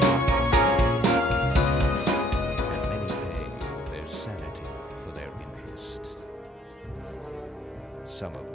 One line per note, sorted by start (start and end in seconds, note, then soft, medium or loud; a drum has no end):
0.00 0.20 C2 medium
0.00 0.14 A#3 medium
0.00 0.42 C#4 medium
0.00 0.14 C#4 medium
0.00 0.42 F4 medium
0.00 0.15 F4 medium
0.00 0.15 A#4 loud
0.00 1.01 C#5 medium
0.00 0.42 C#5 medium
0.00 1.01 C#6 loud
0.00 snare loud
0.00 ride medium
0.00 tambourine loud
0.27 0.48 A#1 loud
0.27 0.38 F3 medium
0.27 0.38 A#3 medium
0.27 0.38 C#4 medium
0.27 0.38 A#4 medium
0.27 kick loud
0.27 ride medium
0.52 0.74 G#1 medium
0.52 0.89 F3 medium
0.52 0.89 A#3 loud
0.52 0.93 C#4 medium
0.52 0.89 C#4 medium
0.52 0.93 F4 medium
0.52 0.93 G#4 loud
0.52 0.89 A#4 loud
0.52 kick medium
0.52 ride medium
0.52 tambourine medium
0.66 snare soft
0.78 1.09 A#1 loud
0.78 kick medium
0.78 ride medium
1.04 1.16 A#3 loud
1.04 1.10 C4 medium
1.04 1.16 C#4 loud
1.04 1.45 F4 medium
1.04 1.17 F4 loud
1.04 1.45 A#4 medium
1.04 1.17 A#4 loud
1.04 1.55 F5 medium
1.04 1.55 F6 loud
1.04 snare loud
1.04 ride medium
1.04 tambourine loud
1.10 1.48 C#4 medium
1.30 1.40 A#1 medium
1.30 ride medium
1.41 1.52 C2 loud
1.55 1.86 C#2 loud
1.55 1.96 G#3 medium
1.55 1.96 B3 medium
1.55 1.96 C#4 medium
1.55 1.96 F4 medium
1.55 1.96 B4 loud
1.55 3.57 D#5 medium
1.55 3.57 D#6 loud
1.55 kick loud
1.55 ride medium
1.55 tambourine medium
1.80 kick loud
1.80 ride medium
1.94 2.24 F2 medium
1.94 snare soft
2.06 2.47 G#3 medium
2.06 2.19 G#3 medium
2.06 2.48 B3 medium
2.06 2.48 C#4 medium
2.06 2.19 C#4 loud
2.06 2.47 F4 medium
2.06 2.20 F4 medium
2.06 2.48 B4 medium
2.06 2.20 B4 medium
2.06 snare loud
2.06 ride medium
2.06 tambourine loud
2.32 2.53 F1 loud
2.32 kick loud
2.32 ride medium
2.57 2.78 G#1 loud
2.57 2.99 G#3 loud
2.57 2.99 B3 medium
2.57 2.99 C#4 medium
2.57 2.99 F4 medium
2.57 2.99 B4 loud
2.57 kick loud
2.57 ride medium
2.57 tambourine medium
2.71 snare soft
2.84 3.25 B1 loud
2.84 kick loud
2.84 ride medium
3.08 3.50 G#3 medium
3.08 3.22 G#3 loud
3.08 3.50 B3 medium
3.08 3.50 C#4 medium
3.08 3.22 C#4 loud
3.08 3.50 F4 medium
3.08 3.22 F4 loud
3.08 3.50 B4 medium
3.08 3.22 B4 loud
3.08 snare loud
3.08 ride medium
3.08 tambourine loud
3.35 3.55 A#1 medium
3.35 kick loud
3.35 ride medium
3.60 3.92 C#2 loud
3.60 3.72 F#3 medium
3.60 3.72 A#3 medium
3.60 4.01 C#4 medium
3.60 3.72 C#4 medium
3.60 4.01 F#4 medium
3.60 4.02 A#4 loud
3.60 3.72 A#4 loud
3.60 5.63 C#5 medium
3.60 5.63 C#6 loud
3.60 kick loud
3.60 ride medium
3.60 tambourine medium
3.86 kick loud
3.86 ride medium
3.99 4.30 D#2 medium
3.99 snare soft
4.12 4.25 A#3 medium
4.12 4.53 C#4 medium
4.12 4.25 C#4 medium
4.12 4.53 F#4 medium
4.12 4.25 F#4 medium
4.12 4.19 G#4 medium
4.12 4.26 A#4 medium
4.12 snare loud
4.12 ride medium
4.12 tambourine loud
4.20 4.57 A#4 medium
4.38 4.59 C#2 loud
4.38 4.49 F#3 medium
4.38 4.49 A#3 medium
4.38 4.49 C#4 medium
4.38 4.49 A#4 medium
4.38 kick loud
4.38 ride medium
4.63 4.85 C2 medium
4.63 5.01 F#3 medium
4.63 5.01 A#3 medium
4.63 5.04 C#4 medium
4.63 5.01 C#4 medium
4.63 5.05 F#4 medium
4.63 5.01 A#4 loud
4.63 5.05 C#5 loud
4.63 kick medium
4.63 ride medium
4.63 tambourine medium
4.78 snare soft
4.90 5.21 C#2 loud
4.90 kick medium
4.90 ride medium
5.15 5.28 A#3 medium
5.15 5.56 C#4 medium
5.15 5.28 C#4 loud
5.15 5.56 F#4 medium
5.15 5.28 F#4 loud
5.15 5.22 A4 medium
5.15 5.29 A#4 loud
5.15 snare loud
5.15 ride medium
5.15 tambourine loud
5.23 5.60 A#4 medium
5.42 5.52 C#2 medium
5.42 open hi-hat soft
5.42 ride medium
5.55 5.65 A#1 medium
5.66 5.98 B1 loud
5.66 6.08 D#4 medium
5.66 6.08 F#4 medium
5.66 6.68 B4 medium
5.66 6.08 B4 loud
5.66 6.68 B5 medium
5.66 kick loud
5.66 hi-hat pedal medium
5.66 ride medium
5.66 tambourine medium
5.93 kick loud
5.93 ride medium
6.05 6.36 D#2 medium
6.05 snare soft
6.17 6.31 B3 medium
6.17 6.59 D#4 medium
6.17 6.31 D#4 medium
6.17 6.59 F#4 medium
6.17 6.31 F#4 medium
6.17 6.60 B4 medium
6.17 6.32 B4 medium
6.17 snare loud
6.17 ride medium
6.17 tambourine medium
6.45 6.65 F#1 medium
6.45 kick loud
6.45 ride medium
6.69 6.80 G#1 loud
6.69 7.11 D#4 medium
6.69 7.11 G#4 medium
6.69 7.72 C5 medium
6.69 7.12 C5 loud
6.69 7.72 C6 medium
6.69 kick loud
6.69 ride medium
6.69 tambourine medium
6.83 6.93 C2 loud
6.83 snare soft
6.95 kick medium
6.95 ride medium
7.08 7.29 A#1 medium
7.21 7.34 C4 loud
7.21 7.63 D#4 medium
7.21 7.34 D#4 loud
7.21 7.63 G#4 medium
7.21 7.35 G#4 medium
7.21 7.63 C5 medium
7.21 7.35 C5 loud
7.21 snare loud
7.21 ride medium
7.21 tambourine loud
7.34 7.44 G#1 medium
7.47 7.68 G1 loud
7.47 kick loud
7.47 open hi-hat soft
7.47 ride medium